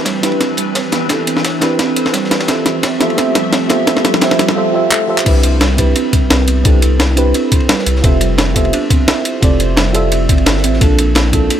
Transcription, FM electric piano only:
Already playing: C4 D4 E4 G4 B4
0.22 C4 D4 E4 G4 B4
1.08 C4 D4 E4 G4 A4
1.60 C4 D4 E4 G4 B4
2.47 F4 G4 A4 C5 E5
2.99 F4 G4 A4 C5 E5
3.16 F4 G4 A4 C5 E5
3.68 F4 G4 A4 C5 E5
3.86 F4 G4 A4 C5 E5
4.21 F4 G4 A4 C5 E5
4.55 F4 G4 A4 C5 E5
4.73 F4 G4 A4 C5 E5
4.90 F4 G4 A4 C5 E5
5.07 F4 G4 A4 C5 E5
5.25 C4 D4 E4 G4 B4
5.77 C4 D4 E4 G4 B4
6.64 C4 D4 E4 G4 A4
7.16 C4 D4 E4 G4 B4
8.02 F4 G4 A4 C5 E5
8.54 F4 G4 A4 C5 E5
9.41 F4 G4 A4 C5 D5
9.93 F4 G4 A4 C5 E5
10.79 A#3 C4 D4 F4 A4
11.32 A#3 C4 D4 F4 A4

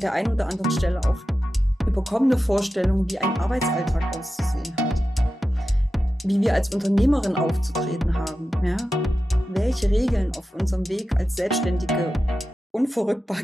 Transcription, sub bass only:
0.77 D#1
1.03 A#1
1.55 F#1
1.80 D#1
2.84 A#1
3.87 D#1
4.91 D#1
5.17 A#1
5.68 F#1
5.94 D#1
6.98 A#1
8.01 D#1
9.05 D#1
9.30 A#1
9.82 F#1
10.08 D#1
11.11 A#1
12.15 D#1

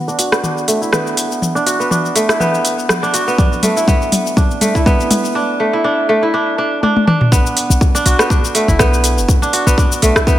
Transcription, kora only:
Already playing: B3 F#4 B4
0.08 D4
0.19 F#4
0.32 B3
0.44 D4
0.68 A3
0.82 E4
0.93 B3
1.55 D4
1.66 F#4
1.80 B3
1.91 D4
2.15 A3
2.29 E4
2.40 B3
3.03 D4
3.14 F#4
3.28 B3
3.39 D4
3.63 A3
3.77 E4
3.88 B3
4.37 D4
4.61 A3
4.75 E4
4.86 B3
5.35 D4
5.60 A3
5.73 E4
5.84 D4
6.09 A3
6.23 E4
6.34 D4
6.58 D4
6.83 D4
7.07 D4
7.32 B3
7.95 D4
8.06 F#4
8.19 B3
8.30 D4
8.55 A3
8.68 E4
8.79 B3
9.42 D4
9.53 F#4
9.67 B3
9.78 D4
10.02 A3
10.16 E4
10.27 B3

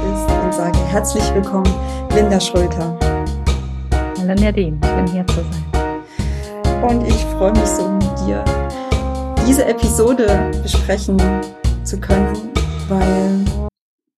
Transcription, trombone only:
Already playing: D#4
0.76 C#4
1.45 C4
2.12 A#3
6.20 G#3
7.11 D#4
8.02 C#4
8.72 C4
9.40 A#3
13.47 G#3

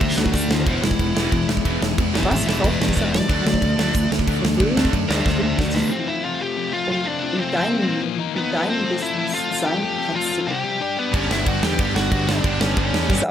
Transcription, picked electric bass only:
0.01 D2
0.18 D2
0.34 D2
0.67 E1
0.82 E1
0.99 E1
1.15 E1
1.32 E1
1.48 E1
1.65 E1
1.81 E1
1.98 E2
2.14 E1
2.31 G#1
2.47 E1
2.64 E1
2.79 E1
2.97 E1
3.29 D2
3.45 D2
3.62 D2
3.78 D2
3.95 D2
4.11 D2
4.27 D2
4.44 D2
4.60 D3
4.76 D2
4.93 F#2
5.09 D2
5.26 D2
5.42 D2
5.58 D2
11.14 G1
11.30 G1
11.47 G1
11.63 E2
11.79 G2
11.94 G1
12.12 G1
12.44 G1
12.60 G1
12.77 G1
12.93 E2
13.10 G2

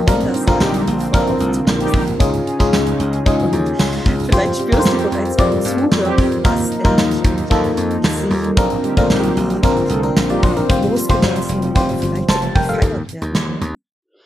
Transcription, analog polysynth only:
0.34 G3 D#4 G4
0.48 A3 F4 A4
0.61 G3 D#4 G4
1.27 D3 C4 F4
1.41 A3 F4 A4
1.80 G3 D#4 G4
4.59 C4 G4
4.72 A3 F4 A4
4.85 C4 G4
5.52 C3 G3 F4
5.65 A3 F4 A4
6.05 C4 G4
8.84 G3 D#4 G4
8.97 A3 F4 A4
9.10 G3 D#4 G4
9.77 D3 C4 F4
9.90 A3 F4 A4
10.30 G3 D#4 G4

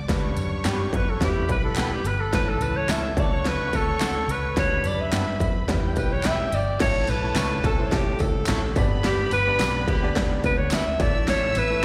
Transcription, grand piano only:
0.08 G3 D4 B4
1.20 F#3 E4 B4
1.27 G3
2.33 E3 B3 A4
2.40 C#4
3.16 E3 D4 A4
3.23 F#3
4.56 G3 D4 B4
5.68 G3 E4 B4
6.80 A3 C#4 E4 C#5
7.22 A3 C#4 E4 C#5
7.78 A3 C#4 E4 C5
7.86 C#5
8.76 B3 D4 G4 D5
9.46 B3 D4 G4 D5
10.02 B3 D4 G4 D5
11.00 A3 C#4 E4 C#5
11.70 A3 C#4 E4 C#5

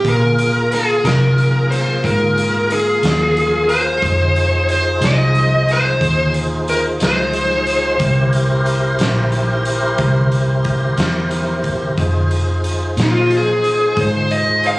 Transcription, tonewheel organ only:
0.04 A#3 F4 G#4 A#4
4.03 D#4 F4 G#4 C5
7.99 E4 G4 A#4 C5
11.97 D#4 F4 G#4 C5

